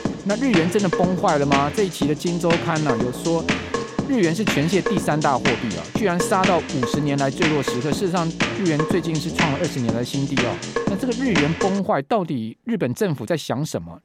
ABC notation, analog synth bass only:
X:1
M:4/4
L:1/16
Q:"Swing 16ths" 1/4=122
K:Fphr
V:1 name="Analog synth bass" clef=bass
B,,, z B,,,2 B,, z F,,, z2 B,,,2 F,,2 z B,,, z | B,,, z B,,,2 B,, z F,,, z2 B,,,2 F,,2 z F,,, z | F,,, z F,,,2 F,, z C,, z2 F,,,2 C,,2 z F,,, z | F,,, z F,,,2 F,, z C,, z2 F,,,2 C,,2 z F,,, z |
B,,, z B,,,2 B,, z F,,, z2 B,,,2 F,,2 z B,,, z | B,,, z B,,,2 B,, z F,,, z2 B,,,2 F,,2 z F,,, z |]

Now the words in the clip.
那日元真的崩坏了吗？这一期的《金周刊》呢，有说日元是全世界第三大货币啊，居然杀到五十年来最弱时刻。事实上，日元最近是创了二十年来的新低哦。那这个日元崩坏，到底日本政府在想什么？